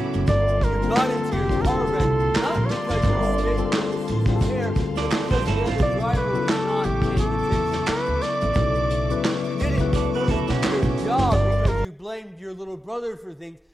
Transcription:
Already playing: tine electric piano C#3 F#3 B3 E4 F#4 A4, clean electric guitar C#4 F#4, string section A4 E5 B5 D6
0.13 upright bass F#1, closed hi-hat, shaker
0.27 upright bass G1, tine electric piano D3 G3 C4 F4 A4, string section A#3 F5 A5 C6, flugelhorn D5, kick, closed hi-hat, shaker
0.48 shaker
0.61 flugelhorn A#4, kick, closed hi-hat, shaker
0.81 tine electric piano D3 G3 A#3 C4 F4, closed hi-hat, shaker
0.97 flugelhorn A4, finger snap, snare, clap, closed hi-hat, shaker
1.17 shaker
1.31 upright bass F1, flugelhorn G4, open hi-hat, shaker
1.50 tine electric piano D3 G3 C4 F4 F#4, kick, closed hi-hat, shaker
1.59 tine electric piano G4, flugelhorn A#4
1.65 flugelhorn A4, kick, closed hi-hat, shaker
1.87 shaker
2.00 upright bass C2, kick, closed hi-hat, shaker
2.20 shaker
2.34 flugelhorn A#4, finger snap, muted upright bass stroke, snare, clap, closed hi-hat, shaker
2.54 upright bass A#1, shaker
2.66 flugelhorn C#5, closed hi-hat
2.70 flugelhorn D5, snare, shaker
2.89 upright bass F1, snare, closed hi-hat, shaker
3.02 upright bass G1, tine electric piano D3 G3 C4 F4 A#4, kick, closed hi-hat, shaker
3.23 shaker
3.38 closed hi-hat, shaker
3.57 tine electric piano D3 G3 C4 F4 A4, closed hi-hat, shaker
3.73 finger snap, snare, clap, closed hi-hat, shaker
3.92 shaker
4.07 upright bass A1, closed hi-hat, shaker
4.26 tine electric piano D3 G3 C4 F4 G#4, kick, shaker
4.36 tine electric piano A4
4.41 upright bass G2, kick, closed hi-hat, shaker
4.62 shaker
4.75 upright bass D2, kick, closed hi-hat, shaker
4.96 clean electric guitar A4 D5, snare, shaker
5.11 finger snap, snare, clap, closed hi-hat, shaker
5.30 upright bass A#1, clean electric guitar G4 C5, kick, snare, shaker
5.45 upright bass G1, clean electric guitar E4 A4, snare, closed hi-hat, shaker
5.65 upright bass A1, clean electric guitar C4 F4, snare, closed hi-hat, shaker
5.78 upright bass B1, tine electric piano C#3 F#3 B3 E4 A4, string section A4 E5 C#6 D6, kick, closed hi-hat, shaker
5.83 flugelhorn D5
6.00 shaker
6.13 flugelhorn B4, kick, closed hi-hat, shaker
6.33 tine electric piano C#3 F#3 B3 E4 A4, shaker
6.49 flugelhorn A4, finger snap, snare, clap, closed hi-hat, shaker
6.68 shaker
6.84 upright bass A1, flugelhorn G4, closed hi-hat, shaker
7.02 tine electric piano C#3 F#3 B3 E4 A4, kick, closed hi-hat, shaker
7.17 flugelhorn A4, kick, closed hi-hat, shaker
7.39 shaker
7.52 upright bass E2, kick, closed hi-hat, shaker
7.71 snare, shaker
7.86 flugelhorn B4, finger snap, muted upright bass stroke, snare, clap, closed hi-hat, shaker
8.06 upright bass D2, shaker
8.21 flugelhorn D5, snare, closed hi-hat, shaker
8.41 upright bass A1, closed hi-hat, shaker
8.54 upright bass B1, tine electric piano C#3 F#3 B3 E4, kick, closed hi-hat, shaker
8.58 tine electric piano A4
8.75 shaker
8.90 closed hi-hat, shaker
9.09 tine electric piano C#3 F#3 B3 E4 B4, closed hi-hat, shaker
9.25 finger snap, snare, clap, closed hi-hat, shaker
9.44 shaker
9.60 upright bass C#2, closed hi-hat, shaker
9.78 tine electric piano C#3 F#3 B3 E4 B4, kick, shaker
9.93 clean electric guitar A4 D5, kick, closed hi-hat, shaker
10.14 clean electric guitar F#4 B4, shaker
10.28 upright bass D2, clean electric guitar E4 A4, kick, closed hi-hat, shaker
10.47 upright bass B2, clean electric guitar C#4 F#4, snare, closed hi-hat, shaker
10.62 finger snap, muted upright bass stroke, snare, clap, closed hi-hat, shaker
10.82 upright bass B1, kick, shaker
10.97 closed hi-hat, shaker
11.17 upright bass F#1, snare, shaker
11.30 upright bass G1, tine electric piano D3 G3 C4 F4 A#4, string section A#4 F5 A5 C6, flugelhorn D5, kick, closed hi-hat, shaker
11.52 shaker
11.65 flugelhorn A#4, kick, closed hi-hat, shaker

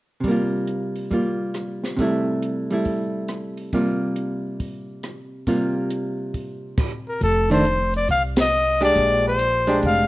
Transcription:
0.20 hollow-body jazz guitar C3 G3, kick, open hi-hat
0.28 hollow-body jazz guitar A#3 F4
0.67 closed hi-hat
0.96 open hi-hat
1.11 hollow-body jazz guitar G3 A#3 F4, kick, open hi-hat
1.54 cross-stick, closed hi-hat
1.84 snare
1.96 hollow-body jazz guitar C3 G3 A3, kick, open hi-hat
2.02 hollow-body jazz guitar E4
2.43 closed hi-hat
2.71 hollow-body jazz guitar G3 A3 E4, open hi-hat
2.85 kick, open hi-hat
3.28 cross-stick, closed hi-hat
3.57 open hi-hat
3.73 hollow-body jazz guitar C3 G3 A#3 F4, kick, open hi-hat
4.16 closed hi-hat
4.60 kick, open hi-hat
5.03 cross-stick, closed hi-hat
5.47 hollow-body jazz guitar C3 G3 A#3 F4, kick, open hi-hat
5.91 closed hi-hat
6.34 kick, open hi-hat
6.78 kick, cross-stick, closed hi-hat, crash
7.08 trumpet A#4
7.21 upright bass F1, trumpet A4, kick, open hi-hat
7.50 hollow-body jazz guitar D#3 A3 D4, trumpet C5
7.65 closed hi-hat
7.94 trumpet D5, open hi-hat
8.09 upright bass C2, trumpet F5, kick, open hi-hat
8.37 trumpet D#5, snare, ride
8.80 hollow-body jazz guitar G#3 D4 G4, open hi-hat
8.85 trumpet D5
8.95 upright bass A#1, kick, open hi-hat
9.28 trumpet C5
9.39 closed hi-hat
9.67 hollow-body jazz guitar G#3 D4 G4, open hi-hat
9.83 upright bass F1, trumpet F5, kick, open hi-hat

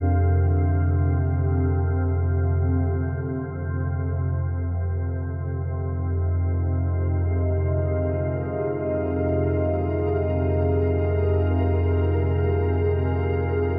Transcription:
Already playing: synth drone F2 C3, analog synth pad D4 A#4 F5
0.45 singing bowl D3
1.31 singing bowl D3
4.69 synth drone F2 C3, singing bowl F3, synth texture A#4, analog synth pad D#5
6.27 analog synth pad G#4

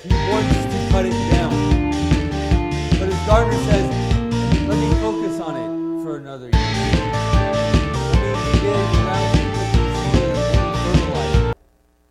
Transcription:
0.10 fingered electric bass G1, steel-string acoustic guitar G2 D3 G3 A#3 D4 G4, clean electric guitar A#4, kick, crash
0.31 soft synth lead C4, open hi-hat
0.40 fingered electric bass A1, steel-string acoustic guitar G3 A#3 D4 G4, clean electric guitar G4
0.51 clean electric guitar G4, kick, snare, closed hi-hat
0.70 fingered electric bass G1, steel-string acoustic guitar G3 A#3 D4 G4, soft synth lead A#3, open hi-hat
0.90 steel-string acoustic guitar G3 A#3 D4 G4, clean electric guitar A4, kick, closed hi-hat
1.11 fingered electric bass G1, clean electric guitar A#4, open hi-hat
1.19 steel-string acoustic guitar G3 A#3 D4 G4
1.31 fingered electric bass C2, soft synth lead A#3, kick, snare, closed hi-hat
1.50 fingered electric bass A#1, steel-string acoustic guitar G2 D3 G3 A#3 D4 G4, soft synth lead D4, clean electric guitar A#4, open hi-hat
1.71 fingered electric bass D2, steel-string acoustic guitar D3 F3 D4 F4 A4, clean electric guitar F4, kick, closed hi-hat
1.91 clean electric guitar G4, open hi-hat
2.01 fingered electric bass E2, steel-string acoustic guitar D4 F4 A4
2.11 clean electric guitar A4, kick, snare, closed hi-hat
2.31 fingered electric bass D2, steel-string acoustic guitar F3 D4 F4 A4, clean electric guitar G4, open hi-hat
2.51 steel-string acoustic guitar F3 D4 F4 A4, clean electric guitar F4, kick, closed hi-hat
2.71 fingered electric bass D2, open hi-hat
2.81 steel-string acoustic guitar D4 F4 A4
2.92 fingered electric bass F2, kick, snare, closed hi-hat
3.10 fingered electric bass E2, steel-string acoustic guitar D3 F3 D4 F4 A4, clean electric guitar A4, open hi-hat
3.30 fingered electric bass A#1, steel-string acoustic guitar A#2 D3 F3 A#3 D4 A#4, clean electric guitar A#4, kick, closed hi-hat
3.51 soft synth lead C4, open hi-hat
3.60 fingered electric bass C2, steel-string acoustic guitar F3 A#3 D4 A#4, clean electric guitar G4
3.71 clean electric guitar G4, kick, snare, closed hi-hat
3.90 fingered electric bass A#1, steel-string acoustic guitar F3 A#3 D4 A#4, soft synth lead A#3, open hi-hat
4.10 steel-string acoustic guitar F3 A#3 D4 A#4, clean electric guitar A4, kick, closed hi-hat
4.31 fingered electric bass A#1, clean electric guitar A#4, open hi-hat
4.41 steel-string acoustic guitar F3 A#3 D4 A#4
4.51 fingered electric bass E2, soft synth lead D4, kick, snare, closed hi-hat
4.71 fingered electric bass D2, steel-string acoustic guitar A#2 D3 F3 A#3 D4 A#4, clean electric guitar A#4, open hi-hat
4.91 soft synth lead E4, kick, crash
6.53 fingered electric bass A1, steel-string acoustic guitar A2 D3 A3 D4 E4 A4, clean electric guitar A4, kick, crash
6.74 clean electric guitar G4, open hi-hat
6.83 fingered electric bass A#1, steel-string acoustic guitar A2 D3 A3 D4 E4 A4
6.93 clean electric guitar A4, soft synth lead C5, kick, snare, hi-hat pedal, ride
7.13 fingered electric bass A1, steel-string acoustic guitar A3 D4 E4 A4, soft synth lead D5, open hi-hat
7.33 steel-string acoustic guitar A2 D3 A3 D4 E4 A4, clean electric guitar G4, kick, hi-hat pedal, ride
7.53 fingered electric bass A1, clean electric guitar A4, open hi-hat
7.63 steel-string acoustic guitar A3 D4 E4 A4
7.73 fingered electric bass D2, clean electric guitar A4, kick, snare, hi-hat pedal, ride
7.83 steel-string acoustic guitar A3 D4 E4 A4
7.94 fingered electric bass C2, clean electric guitar G4, soft synth lead A#4, open hi-hat
8.13 fingered electric bass A1, steel-string acoustic guitar A2 D3 A3 D4 E4 A4, clean electric guitar A4, soft synth lead C5, kick, hi-hat pedal, ride
8.34 clean electric guitar A4, soft synth lead D5, open hi-hat
8.44 fingered electric bass A#1, steel-string acoustic guitar A2 D3 A3 D4 E4 A4
8.53 fingered electric bass A1, kick, snare, hi-hat pedal, ride
8.74 fingered electric bass A1, steel-string acoustic guitar A3 D4 E4 A4, clean electric guitar F4, violin section G4, open hi-hat
8.93 steel-string acoustic guitar A2 D3 A3 D4 E4 A4, clean electric guitar G4, violin section A4, kick, hi-hat pedal, ride
9.12 fingered electric bass A1, violin section A4, clean electric guitar A4, open hi-hat
9.23 steel-string acoustic guitar A3 D4 E4 A4
9.33 fingered electric bass G1, violin section G4, clean electric guitar A4, kick, snare, hi-hat pedal, ride
9.43 steel-string acoustic guitar A3 D4 E4 A4
9.53 fingered electric bass A1, clean electric guitar G4, violin section A4, open hi-hat
9.73 fingered electric bass A#1, steel-string acoustic guitar A#2 D3 F3 A#3 D4, clean electric guitar A4, violin section A#4, kick, hi-hat pedal, ride
9.94 clean electric guitar G4, open hi-hat
10.03 fingered electric bass C2, steel-string acoustic guitar A#2 D3 F3 A#3 D4 A4
10.14 clean electric guitar A4, soft synth lead C5, kick, snare, hi-hat pedal, ride
10.34 fingered electric bass A#1, steel-string acoustic guitar F3 A#3 D4 A4, soft synth lead D5, open hi-hat
10.53 steel-string acoustic guitar A#2 D3 F3 A#3 D4 A4, clean electric guitar G4, kick, hi-hat pedal, ride
10.74 fingered electric bass A#1, clean electric guitar A4, open hi-hat
10.83 steel-string acoustic guitar F3 A#3 D4 A4
10.94 fingered electric bass E2, clean electric guitar A4, soft synth lead C5, kick, snare, hi-hat pedal, ride
11.03 steel-string acoustic guitar F3 A#3 D4 A4
11.14 fingered electric bass D2, clean electric guitar G4, soft synth lead A#4, open hi-hat
11.33 fingered electric bass A#1, steel-string acoustic guitar A#2 D3 F3 A#3 D4 A4, clean electric guitar A4, soft synth lead A#4, kick, hi-hat pedal, ride

